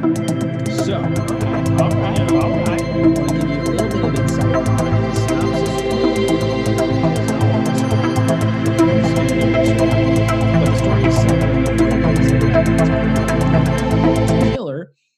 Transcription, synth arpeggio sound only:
0.03 E4
0.16 A2
0.28 E3
0.41 A2
0.66 A2
0.79 E4
0.91 A2
1.04 E3
1.16 A2
1.41 A2
1.53 E4
1.66 A2
1.79 E3
1.91 A2
2.16 A2
2.28 E4
2.41 A2
2.53 E3
2.66 A2
2.91 A2
3.03 E4
3.16 A2
3.28 E3
3.41 A2
3.66 A2
3.79 E4
3.91 A2
4.03 E3
4.16 A2
4.41 A2
4.54 E4
4.66 A2
4.79 E3
4.91 A2
5.16 A2
5.28 E4
5.41 A2
5.53 E3
5.66 A2
5.91 A2
6.04 E4
6.16 A2
6.29 E3
6.41 A2
6.66 A2
6.79 E4
6.91 A2
7.03 E3
7.16 A2
7.28 A3
7.41 A2
7.53 A3
7.66 E3
7.91 A2
8.04 E4
8.16 A2
8.29 E3
8.41 A2
8.66 A2
8.79 E4
8.91 A2
9.04 E3
9.16 A2
9.41 A2
9.54 E4
9.67 A2
9.79 E3
9.91 A2
10.16 A2
10.29 E4
10.41 A2
10.54 E3
10.66 A2
10.91 A2
11.04 E4
11.16 A2
11.29 E3
11.41 A2
11.66 A2
11.79 E4
11.91 A2
12.04 E3
12.16 A2
12.41 A2
12.54 E4
12.66 A2
12.79 E3
12.91 A2
13.16 A2
13.29 E4
13.41 A2
13.54 E3
13.66 A2
13.91 A2
14.04 E4
14.16 A2
14.29 E3
14.42 A2

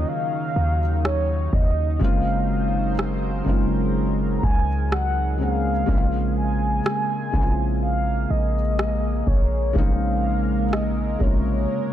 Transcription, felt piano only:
Already playing: D#3 F#3 A#3 C#4 F4
1.99 C#3 G#3 A#3 C4
2.04 F4
3.44 C#3 G#3 A#3 C4
3.49 F4
5.38 C#3 G#3 A#3 C4
5.42 G#4
5.86 C#3 G#3 A#3 C4
5.91 E4
5.97 F4
7.31 C#3 G#3 A#3 C4
7.36 E4
7.43 F4
9.73 C#3 G#3 A#3 C4
9.78 D#4
11.19 C3 C#3 G#3 A#3
11.23 F4

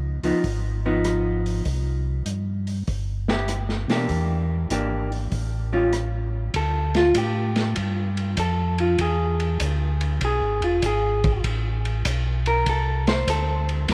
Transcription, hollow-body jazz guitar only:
0.24 F3 B3 D#4
0.86 F3 B3 D#4
3.29 B3 E4 G4
3.90 E3 A#3 D4 G4
4.71 E3 A#3 D4 G4
5.73 G3 C#4 F4
6.56 A4
6.97 F4
7.18 G4
8.40 A4
8.80 F4
9.01 G#4
10.25 G#4
10.64 F4
10.86 G#4
12.47 A#4
12.69 A4
13.09 C5
13.30 A4

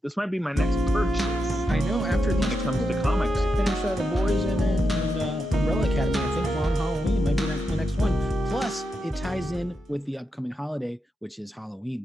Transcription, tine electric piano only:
0.56 A#3 D#4 G#4 C5
2.09 A#3 D#4 G#4 C5
3.03 A#3 D#4 G#4 C#5
4.27 A#3 D#4 G#4 C5
4.57 A#3 D#4 G#4 D#5
4.90 D#5
5.51 G#3 C4 F4 A#4
7.04 G3 C4 F4 A#4
7.98 G3 C4 F4 A#4
9.22 G3 C4 F4 A4
9.52 G3 C4 F4 G4

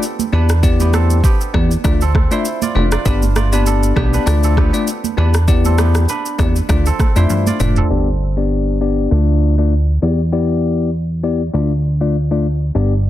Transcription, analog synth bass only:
0.33 E2
1.54 E2
1.85 D2
2.75 F1
3.06 G1
3.97 B1
4.27 D2
5.18 E2
6.39 E2
6.69 D2
7.16 F2
7.30 G2
7.60 F1
7.90 G1
9.12 D2
10.03 E2
11.54 D2
12.75 G1

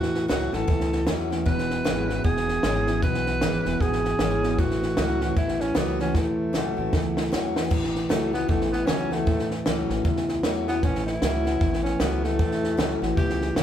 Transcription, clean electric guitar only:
Already playing: A2 E3
0.30 A2 F#3
0.52 A2 E3
0.67 A2 E3
1.07 A2 F#3
1.30 A2 E3
1.45 E2 B2
1.84 E2 C#3
2.08 E2 B2
2.24 E2 B2
2.62 E2 C#3
2.87 E2 B2
3.03 E2 B2
3.42 E2 C#3
3.65 E2 B2
3.80 E2 B2
4.20 E2 C#3
4.43 E2 B2
4.58 A2 E3
4.97 A2 F#3
5.21 A2 E3
5.36 A2 E3
5.76 A2 F#3
5.99 A2 E3
6.14 A2 E3
6.53 A2 F#3
6.78 A2 E3
6.93 A2 E3
7.32 A2 F#3
7.56 A2 E3
7.71 A2 E3
8.09 A2 F#3
8.33 A2 E3
8.48 A2 E3
8.87 A2 F#3
9.11 A2 E3
9.26 A2 E3
9.66 A2 F#3
9.91 A2 E3
10.05 A2 E3
10.44 A2 F#3
10.68 A2 E3
10.83 A2 E3
11.21 A2 F#3
11.45 A2 E3
11.60 A2 E3
12.00 A2 F#3
12.23 A2 E3
12.39 A2 E3
12.77 A2 F#3
13.02 A2 E3
13.17 A2 E3
13.56 A2 F#3

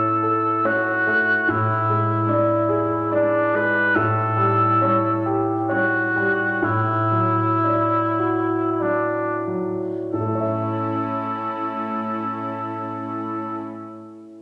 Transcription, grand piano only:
Already playing: A2 A3 C#5
0.23 A4
0.65 C#5
1.07 A3
1.48 A2
1.90 G#3
2.28 D5
2.69 G#4
3.11 D5
3.54 G#3
3.96 A2
4.36 G3
4.82 C#5
5.26 G4
5.69 C#5
6.16 G3
6.62 A2
7.12 F#3
7.64 D5
8.19 F#4
8.79 D5
9.47 F#3
10.13 A2
10.20 A3
10.27 E4
10.35 C#5
10.41 E5

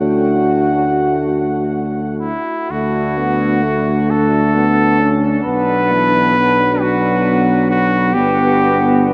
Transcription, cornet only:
Already playing: F#5
2.19 E4
2.71 F#4
4.10 A4
5.45 B4
6.81 F#4
7.71 F#4
8.14 G4

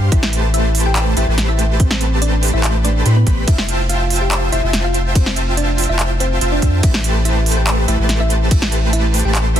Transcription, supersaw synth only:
0.12 A3 G4 B4 C5 A5
1.17 A3 G4 B4 C5 A5
1.28 A3 G4 B4 C5 A5
2.53 A3 G4 B4 C5 A5
3.05 A3 G4 B4 C5 B5
3.26 A3 G4 B4 C5 B5
3.47 F4 C5 E5 G5 A5
4.52 F4 C5 E5 G5 A5
4.63 F4 C5 E5 G5 A5
5.89 F4 C5 E5 G5 A5
6.41 F4 C5 E5 G5 A5
6.62 F4 C5 E5 G5 A5
6.83 A3 G4 B4 C5 A5
7.88 A3 G4 B4 C5 A5
7.99 A3 G4 B4 C5 A5
9.25 A3 G4 B4 C5 A5

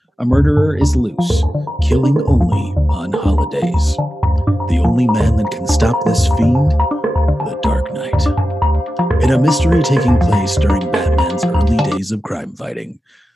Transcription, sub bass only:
0.33 D2
0.81 D2
1.30 D2
1.79 D2
2.28 D2
2.76 D2
3.25 D2
3.74 D2
4.23 D2
4.72 D2
5.20 D2
5.69 D2
6.18 D2
6.67 D2
7.16 D2
7.64 C2
8.13 D2
8.62 D2
9.11 D2
9.59 D2
10.08 D2
10.57 D2
11.06 D2
11.54 D2

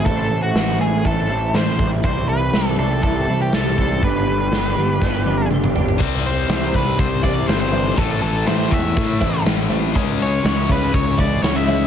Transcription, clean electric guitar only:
0.04 A2 E3 A3 C4 E4
0.30 A3 C4 E4
0.55 E3 A3 C4 E4
0.80 A2 E3 A3 C4 E4
1.04 E3 A3 C4 E4
1.28 A2 E3 A3 C4 E4
1.54 E3 A3 C4 E4
1.79 A3 C4 E4
2.03 C3 E3 G3 C4 E4
2.28 G3 C4 E4
2.53 E3 G3 C4 E4
2.78 C3 E3 G3 C4 E4
3.03 E3 G3 C4 E4
3.28 C3 E3 G3 C4 E4
3.52 E3 G3 C4 E4
3.77 G3 C4 E4
4.02 G2 D3 G3 B3 D4 G4
4.27 G3 B3 D4 G4
4.51 G3 B3 D4 G4
4.76 G2 D3 G3 B3 D4 G4
5.00 G3 B3 D4 G4
5.25 G2 D3 G3 B3 D4 G4
5.50 G3 B3 D4 G4
5.75 G3 B3 D4 G4
6.49 E3 G3 C4 E4
7.23 E3 G3 C4 E4
7.72 E3 G3 C4 E4
8.47 E3 A3 C4 E4
9.20 E3 A3 C4 E4
9.69 E3 A3 C4 E4
10.44 E3 G#3 C#4 E4
11.18 E3 G#3 C#4 E4
11.67 E3 G#3 C#4 E4

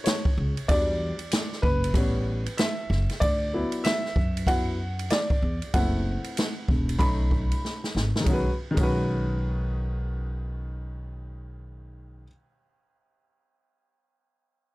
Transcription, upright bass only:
0.37 C#2
0.69 E2
1.63 F#1
1.94 A1
2.90 F#1
3.22 D2
4.16 F#2
5.42 E2
5.74 F#1
6.69 E1
6.99 B1
7.95 G#1
8.26 B1
8.77 B1

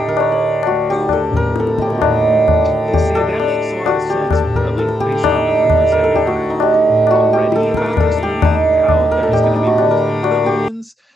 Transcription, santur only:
Already playing: D#4 G4 A4
0.08 A#4
0.20 C#5
0.32 D5
0.67 F#4
0.90 G4
1.13 A4
1.36 A#4
1.60 A4
1.79 G4 D5 D#5
1.86 A#4 C#5
1.92 G4 A4
1.97 F#4
2.03 D#4
2.88 A4
2.93 G4
3.15 A4
3.87 F#4
4.10 G4
4.32 A4
4.56 A#4
4.79 A4
5.00 G4
5.24 D#4
5.92 A#4
6.04 A4
6.15 G4
6.27 F#4
6.50 D#4
6.62 G4
6.74 D#4
7.11 F#4
7.33 G4
7.56 A4
7.77 A#4
7.93 A#4
8.00 A4
8.23 G4
8.45 D#4
9.11 A#4
9.23 A4
9.33 G4
9.44 D#4
9.56 D4
9.67 F#4
9.79 G4
9.91 A#4
10.23 F#4
10.46 G4

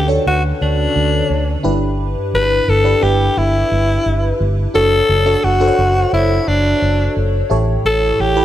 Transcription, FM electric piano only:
Already playing: D3 C#4 D4 F#4 A4 B4
0.08 D4 F#4 A4 C#5
1.63 G2 D4 E4 G4 B4
2.84 D4 E4 G4 B4
3.01 D4 E4 G4 B4
4.74 D4 F#4 A4 C#5
5.26 D4 F#4 A4 C#5
5.60 D4 F#4 A4 C5
5.68 C#5
7.50 A2 E4 G4 A4 C#5
8.36 E4 G4 A4 B4

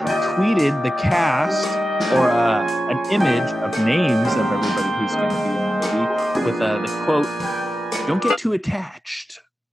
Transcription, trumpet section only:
0.07 A#4 D5 D#5 G5
0.93 D5
2.15 A#4 C5 C#5 G#5
2.68 C#6
2.86 C6
3.02 A#5
3.19 A4 C#5 D#5 G5
4.25 A#4 C5 G5
5.13 A#4 D#5
5.64 G#5
5.82 A#5
5.99 C6
6.17 D6
6.34 A#4 B4 D5 G#5
7.40 B4 G5
7.66 A#5
7.92 B5
8.18 D6

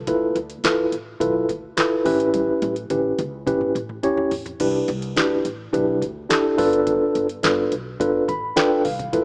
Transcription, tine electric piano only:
0.08 E4 F4 A4 B4
0.64 E4 F4 A4 B4
1.20 E4 F4 A4 B4
1.77 E4 F4 A4 B4
2.05 C#4 E4 G4 B4
2.90 C#4 E4 G4 B4
3.47 C#4 E4 G4 B4
4.03 C#4 E4 G4 C#5
4.60 D4 E4 G4 B4
5.16 D4 E4 G4 B4
5.73 D4 E4 G4 B4
6.29 D4 E4 G4 A4
6.58 D4 F4 A4 B4
7.43 D4 F4 A4 B4
8.00 D4 F4 A4 B4
8.29 B5
8.56 D4 F4 A4 B4 G5
8.85 F5
9.13 E4 F4 A4 B4

